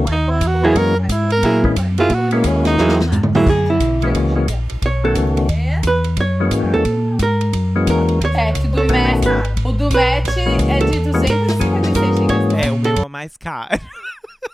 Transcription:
0.07 tonewheel organ D#2, kick, ride
0.12 tenor saxophone D#4
0.30 tenor saxophone E4
0.41 tonewheel organ E2, kick, hi-hat pedal, ride
0.47 tenor saxophone F#4
0.64 hollow-body jazz guitar F#3 A#3 E4 G#4, tenor saxophone G#4
0.75 tonewheel organ F#2 E3 G#3 A#3 C#4 F#4, tenor saxophone A#4, kick, ride
0.99 tenor saxophone C#4
1.09 tonewheel organ G#2, tenor saxophone E4, kick, hi-hat pedal, ride
1.30 tenor saxophone A#4, ride
1.43 tonewheel organ A#2, hollow-body jazz guitar F#3 A#3 E4 G#4, kick, ride
1.64 tonewheel organ E3 G#3 A#3 C#4 E4, kick
1.76 tonewheel organ F#2, kick, hi-hat pedal, ride
1.98 hollow-body jazz guitar F#3 A#3 E4 G#4, tenor saxophone F4, ride
2.09 tonewheel organ A#2, kick, ride
2.14 tenor saxophone F#4
2.31 tonewheel organ G#3 A#3 C#4 E4 F#4, tenor saxophone A#3, ride
2.44 tonewheel organ D#2, tenor saxophone C#4, kick, hi-hat pedal, ride
2.65 tenor saxophone D#4, snare, ride
2.78 tonewheel organ E2, hollow-body jazz guitar F#3 A#3 E4 G#4, snare
2.89 snare
3.00 snare
3.12 tonewheel organ G#2, floor tom, hi-hat pedal
3.23 mid tom
3.35 hollow-body jazz guitar F#3 A#3 E4 G#4, mid tom
3.46 tonewheel organ F#2, hollow-body jazz guitar G#4, kick, crash
3.70 hollow-body jazz guitar E4
3.80 tonewheel organ B1, kick, hi-hat pedal, ride
4.02 tonewheel organ E3 G#3 A#3 C#4 F#4, ride
4.14 tonewheel organ C#2, kick, ride
4.35 tonewheel organ E3 G#3 A#3 C#4 F#4
4.48 tonewheel organ A#1, kick, hi-hat pedal, ride
4.69 tonewheel organ A#1, ride
4.82 tonewheel organ B1, hollow-body jazz guitar C#5, kick, ride
5.04 tonewheel organ D#3 A3 B3 C#4 F#4, hollow-body jazz guitar A4
5.15 tonewheel organ C#2, kick, hi-hat pedal, ride
5.37 ride
5.49 tonewheel organ D#2, kick, ride
5.83 tonewheel organ E2, kick, hi-hat pedal, ride
5.87 hollow-body jazz guitar B4
6.04 ride
6.17 tonewheel organ F#2, hollow-body jazz guitar C#5, kick, ride
6.40 tonewheel organ E3 G#3 A#3 C#4 F#4
6.51 tonewheel organ G#2, kick, hi-hat pedal, ride
6.63 tonewheel organ F#2
6.74 tonewheel organ E2, hollow-body jazz guitar A4
6.85 tonewheel organ A#2, kick, ride
7.19 tonewheel organ G#2, hollow-body jazz guitar A#4, kick, hi-hat pedal, ride
7.41 ride
7.53 tonewheel organ F#2, kick, ride
7.76 tonewheel organ E3 G#3 A#3 C#4 F#4
7.87 tonewheel organ E2, hollow-body jazz guitar A#4, kick, hi-hat pedal, ride
8.08 ride
8.21 tonewheel organ D#2, hollow-body jazz guitar C#5, kick, ride
8.55 tonewheel organ C#2, kick, hi-hat pedal, ride
8.77 hollow-body jazz guitar A4
8.88 tonewheel organ B1 D#3 A3 B3 C#4 F#4, kick, ride
9.22 tonewheel organ G#1, hollow-body jazz guitar B4, kick, hi-hat pedal, ride
9.45 ride
9.57 tonewheel organ A1, kick, ride
9.90 tonewheel organ B1, kick, hi-hat pedal, ride
9.94 hollow-body jazz guitar B4
10.25 tonewheel organ A#1, hollow-body jazz guitar C#5, kick, ride
10.46 tonewheel organ E3 G#3 A#3 C#4 F#4
10.58 tonewheel organ C#2, kick, hi-hat pedal, ride
10.80 hollow-body jazz guitar A4, ride
10.92 tonewheel organ E2, kick, ride
11.14 tonewheel organ E3 G#3 A#3 C#4 F#4
11.27 tonewheel organ G#2, hollow-body jazz guitar A#4, kick, hi-hat pedal, ride
11.48 snare, ride
11.59 tonewheel organ F#2 E3 A#3 C#4 F#4 G#4, kick, ride
11.83 snare
11.95 tonewheel organ G2, hollow-body jazz guitar A#4, kick, hi-hat pedal, ride
12.16 ride
12.29 tonewheel organ G#2, hollow-body jazz guitar C#5, kick, ride
12.50 ride
12.63 tonewheel organ A#2, kick, hi-hat pedal, ride
12.84 hollow-body jazz guitar A4, ride
12.96 tonewheel organ F#2, kick, ride

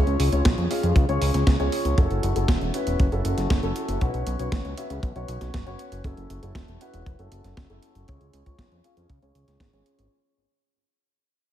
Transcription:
Already playing: grand piano C#4 F4 G#4 C#5
0.07 analog synth bass C#2, closed hi-hat
0.20 analog synth bass C#2, open hi-hat
0.32 analog synth bass C#2, grand piano C#4 F4 G#4 C#5, closed hi-hat
0.45 analog synth bass B1, kick, snare, closed hi-hat
0.58 analog synth bass F2, closed hi-hat
0.71 grand piano C#4 F4 G#4 F5, open hi-hat
0.83 analog synth bass F2, closed hi-hat
0.96 analog synth bass C#2, kick, closed hi-hat
1.09 analog synth bass C#2, grand piano C#4 F4 G#4 C#5, closed hi-hat
1.22 analog synth bass C#2, open hi-hat
1.34 analog synth bass C#2, snare, closed hi-hat
1.47 analog synth bass C#2, kick, snare, closed hi-hat
1.60 analog synth bass C#2, grand piano C#4 F4 G#4 C#5, closed hi-hat
1.72 open hi-hat
1.85 analog synth bass C#2, closed hi-hat
1.98 analog synth bass F#1, grand piano C#4 E4 F#4 A4, kick, closed hi-hat
2.10 analog synth bass F#1, closed hi-hat
2.23 analog synth bass F#1, closed hi-hat
2.36 analog synth bass F#1, grand piano C#4 E4 F#4 A4, closed hi-hat
2.48 analog synth bass E1, kick, snare, closed hi-hat
2.61 analog synth bass E1, closed hi-hat
2.74 grand piano C#4 E4 F#4 B4, closed hi-hat
2.87 analog synth bass E1, closed hi-hat
2.99 analog synth bass F#1, kick, closed hi-hat
3.12 analog synth bass F#1, grand piano C#4 E4 F#4 A4, closed hi-hat
3.25 analog synth bass F#1, closed hi-hat
3.38 analog synth bass F#1, snare, closed hi-hat
3.50 analog synth bass F#1, kick, snare, closed hi-hat
3.63 analog synth bass F#1, grand piano C#4 E4 F#4 A4, closed hi-hat
3.76 closed hi-hat
3.88 analog synth bass F#1, closed hi-hat
4.01 analog synth bass B1, grand piano C#4 F#4 B4 C#5, kick, closed hi-hat
4.14 analog synth bass B1, closed hi-hat
4.27 analog synth bass B1, closed hi-hat
4.39 analog synth bass B1, grand piano C#4 F#4 B4 C#5, closed hi-hat
4.52 analog synth bass A1, kick, snare, closed hi-hat
4.65 analog synth bass C#2, closed hi-hat
4.77 grand piano C#4 F#4 B4 E5, closed hi-hat
4.90 analog synth bass C#2, closed hi-hat
5.03 analog synth bass B1, kick, closed hi-hat
5.16 analog synth bass B1, grand piano C#4 F#4 B4 C#5, closed hi-hat
5.28 analog synth bass B1, closed hi-hat
5.41 analog synth bass B1, snare, closed hi-hat
5.54 analog synth bass F#1, kick, snare, closed hi-hat
5.66 analog synth bass F#1, grand piano C#4 F#4 B4 C#5, closed hi-hat
5.79 closed hi-hat
5.92 analog synth bass F#1, closed hi-hat
6.04 analog synth bass F#1, grand piano C#4 E4 F#4 A4, kick, closed hi-hat
6.17 analog synth bass F#1, closed hi-hat
6.30 analog synth bass F#1, closed hi-hat
6.43 analog synth bass F#1, grand piano C#4 E4 F#4 A4, closed hi-hat
6.55 analog synth bass E1, kick, snare, closed hi-hat
6.68 analog synth bass E1, closed hi-hat
6.81 grand piano C#4 E4 F#4 B4, closed hi-hat
6.94 analog synth bass E1, closed hi-hat
7.06 analog synth bass F#1, kick, closed hi-hat
7.19 analog synth bass F#1, grand piano C#4 E4 F#4 A4, closed hi-hat
7.32 analog synth bass F#1, closed hi-hat
7.44 analog synth bass F#1, snare, closed hi-hat
7.57 analog synth bass F#1, kick, snare, closed hi-hat
7.70 analog synth bass F#1, grand piano C#4 E4 F#4 A4, closed hi-hat
7.83 closed hi-hat
7.95 analog synth bass F#1, closed hi-hat
8.08 analog synth bass C#2, grand piano C#4 F4 G#4 C#5, kick, closed hi-hat
8.21 analog synth bass C#2, closed hi-hat
8.33 analog synth bass C#2, closed hi-hat
8.46 analog synth bass C#2, grand piano C#4 F4 G#4 C#5, kick, closed hi-hat
8.59 analog synth bass B1, kick, snare, closed hi-hat
8.72 analog synth bass F2, closed hi-hat
8.84 grand piano C#4 F4 G#4 F5, closed hi-hat
8.97 analog synth bass F2, closed hi-hat
9.10 analog synth bass C#2, kick, closed hi-hat
9.22 analog synth bass C#2, grand piano C#4 F4 G#4 C#5, closed hi-hat
9.35 analog synth bass C#2, closed hi-hat
9.48 analog synth bass C#2, snare, closed hi-hat
9.60 analog synth bass G#1, kick, snare, closed hi-hat
9.73 analog synth bass G#1, grand piano C#4 F4 G#4 C#5, closed hi-hat
9.86 closed hi-hat
9.99 analog synth bass G#1, closed hi-hat

